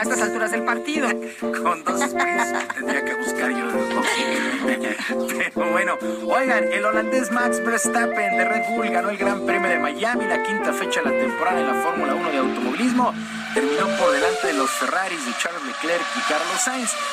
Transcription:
X:1
M:4/4
L:1/8
Q:1/4=131
K:F
V:1 name="Flute"
F4 z4 | z F2 z A3 G | B4 z4 | c2 z c4 d- |
d3 f4 z | z F2 z A2 G =B | c B G2 F3 z | z8 |]
V:2 name="Reed electric piano"
[B,FAd] z [B,FAd] z [B,FAd] z [B,FAd] z | [=B,FGd] z [B,FGd] z [B,FGd] z [B,FGd] z | [B,FGc] z [B,FGc] z [B,FGc] z [B,FGc] z | [A,EFc] z [A,EFc] z [A,EFc] z [A,EFc] z |
[B,FAd] z [B,FAd] z [B,FAd] z [B,FAd] z | [=B,FGd] z [B,FGd] z [B,FGd] z [B,FGd] z | [B,FGc] z [B,FGc] z [A,DFc] z [A,DFG] z | z3 A d c A G |]
V:3 name="Reed electric piano" clef=bass
F,,8 | G,,8 | G,,8 | F,,8 |
F,,8 | G,,8 | G,,4 F,,4 | [F,,E,A,]3 z [F,,E,A,] z3 |]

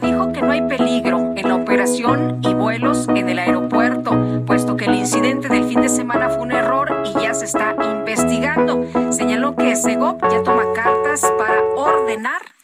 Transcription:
X:1
M:4/4
L:1/16
Q:1/4=118
K:E
V:1 name="Reed electric piano"
[B,EGe]2 z [B,EGe]2 z [B,EGe] z [B,EGe]2 z [B,EGe] z [B,EGB]2 z | [B,DFd]2 z [B,DFd]2 z [B,DFd] z [B,DFd]2 z [B,DFd] z [B,DFd]2 z | [B,DGd]2 z [B,DGd]2 z [B,DGf] z [B,DGc]2 z [B,DGd] z [B,DGd]2 z | [CEGe]2 z [CEGe]2 z [CEGe] z [CEGe]2 z [CEGe] z [CEGe]2 z |
[B,EGe]2 z [B,EGB]2 z [B,EGe] z [B,EGe]2 z [B,EGe] z [B,EGe]2 z | [FAc] z [FAc]2 z [FAc]2 z [FAc] z [FAc]2 z [FAc]2 z |]
V:2 name="Reed electric piano" clef=bass
[E,,E,]16 | [B,,,B,,]16 | [B,,,B,,]16 | [C,,C,]16 |
[E,,E,]16 | F,,16 |]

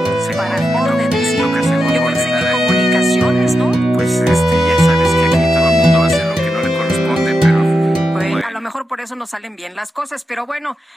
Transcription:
X:1
M:4/4
L:1/16
Q:"Swing 16ths" 1/4=114
K:Em
V:1 name="Violin"
B2 d2 e2 ^c2 A2 B2 c ^d3 | ^d12 z4 | B8 e6 d2 | c8 z8 |]
V:2 name="Steel-string acoustic guitar" clef=bass
A,,2 B,2 E,4 A,,2 ^C2 E,2 B,,2 | B,,2 B,2 F,4 B,,2 ^D2 F,2 B,2 | E,,2 B,2 E,2 G2 E,,4 E,2 E,2 | E,2 C2 G,2 G2 E,4 G,2 C2 |]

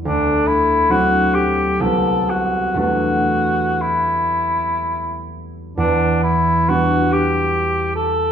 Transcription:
X:1
M:3/4
L:1/8
Q:1/4=66
K:Em
V:1 name="Cor anglais"
D E F G A F | F2 E3 z | D E F G2 A |]
V:2 name="Harp"
[D,,DF]2 [F,CDE]2 [C,,G,B,EG]2 | [E,,G,A,DF]6 | E,,2 [G,B,DF]4 |]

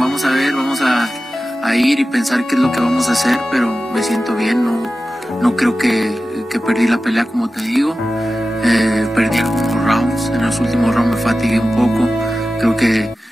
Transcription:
X:1
M:6/8
L:1/16
Q:3/8=46
K:A
V:1 name="Viola"
z12 | z12 | z12 | c12- |
c12 |]
V:2 name="Violin"
f6 e2 z2 c2- | c6 B6 | A6 z6 | z6 E6- |
E12 |]
V:3 name="Ambient pad"
z12 | z12 | z12 | [B,Ec]12- |
[B,Ec]12 |]
V:4 name="Cello"
F2 E2 D2 C6 | E2 G2 F2 G2 F2 G2 | F8- F z E2- | E6 C6 |
B,4 A,2 E4 z2 |]
V:5 name="Upright piano" clef=bass
E,12 | E,,6 [EG]6 | F,,6 [EA]6 | A,,6 E,6- |
E,12 |]
V:6 name="Double bass" clef=bass
z12 | z12 | z12 | A,,,12- |
A,,,12 |]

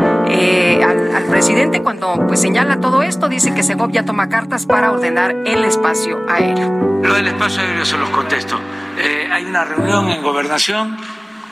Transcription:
X:1
M:4/4
L:1/16
Q:"Swing 16ths" 1/4=71
K:Glyd
V:1 name="Upright piano"
G z12 z3 | z6 [B,B]4 [A,A]4 [F,F]2 | [G,G]12 z4 |]
V:2 name="Upright piano"
[=F,A,_B,DA]2 z [F,A,B,DA]2 z [F,B,DA_B]2 z2 [F,^F,A,=B,DA]4 z2 | [D,F,C]16 | [G,,B,F]2 z12 [A,,G,D]2 |]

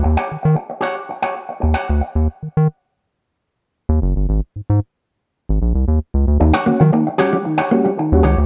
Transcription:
X:1
M:4/4
L:1/16
Q:1/4=113
K:Ab
V:1 name="Clean electric guitar"
z [Gd^f] z4 [Gdf] z2 [Gdf] z3 [Gdf] z2 | z16 | z16 | z [Gd^f] z4 [Gdf] z2 [Gdf] z4 [Gdf] z |]
V:2 name="Tonewheel organ"
z16 | z16 | z16 | z2 [D^F] z3 [G,DF] [DF] z2 [G,DF] [DF] z [G,DF] [DF] z |]
V:3 name="Tonewheel organ" clef=bass
z16 | z16 | z16 | E,2 z2 E,2 z2 E,2 z2 E,2 z2 |]
V:4 name="Clean electric guitar" clef=bass
z16 | z16 | z16 | z2 B, ^F, B, z2 G, z2 B, G, z2 E, z |]
V:5 name="Analog synth bass" clef=bass
E,, z E, E, z8 E,, z =D,, z | E,, z E, E, z8 z E,, ^F,,, G,,, | A,,, z A,, A,, z4 z A,,, B,,, C,, E,, z D,, =D,, | E,, z E, E, z8 z E,, D,, =D,, |]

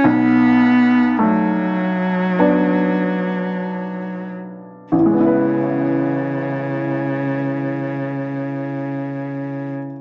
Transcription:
X:1
M:4/4
L:1/8
Q:1/4=47
K:A
V:1 name="Upright piano"
B,,,2 A,2 [B,D]4 | [A,,,A,,G,B,EB]8 |]
V:2 name="Cello" clef=bass
B,2 F,4- F, z | C,8 |]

